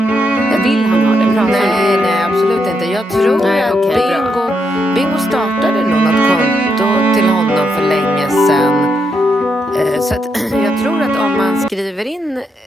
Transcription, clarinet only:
0.00 1.40 A3 medium
1.39 1.48 C#4 medium
1.46 2.84 B3 loud
3.12 3.40 A3 medium
3.39 3.94 G3 medium
3.92 4.50 B3 medium
4.48 5.01 C#4 medium
5.02 7.17 A3 medium
7.47 8.30 B3 medium
8.28 9.11 D4 medium
9.11 10.19 B3 medium
10.51 11.68 C#4 medium

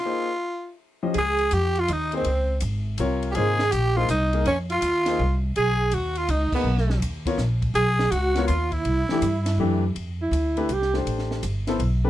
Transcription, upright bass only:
1.15 1.50 C#2 medium
1.52 1.87 F2 medium
1.89 2.24 D#2 loud
2.25 2.61 C#2 medium
2.62 2.97 G#1 medium
2.99 3.34 C2 medium
3.36 3.71 G#1 medium
3.73 4.08 A#1 medium
4.09 4.44 C2 loud
4.46 4.81 F2 medium
4.82 5.17 D#2 medium
5.19 5.55 C2 loud
5.56 5.91 B1 medium
5.92 6.28 D#2 medium
6.29 6.51 C#2 loud
6.52 muted upright bass stroke soft
6.64 6.99 B1 medium
7.00 7.37 D#2 medium
7.38 7.73 A#1 medium
7.74 8.10 B1 medium
8.12 8.48 C#2 loud
8.49 8.84 D#2 loud
8.85 9.08 C2 medium
9.09 muted upright bass stroke soft
9.22 9.57 G2 loud
9.58 9.94 F#2 medium
9.95 10.31 F2 medium
10.31 10.68 D2 medium
10.69 11.05 C2 medium
11.05 11.41 A1 medium
11.43 11.79 G1 medium
11.79 12.10 B1 medium

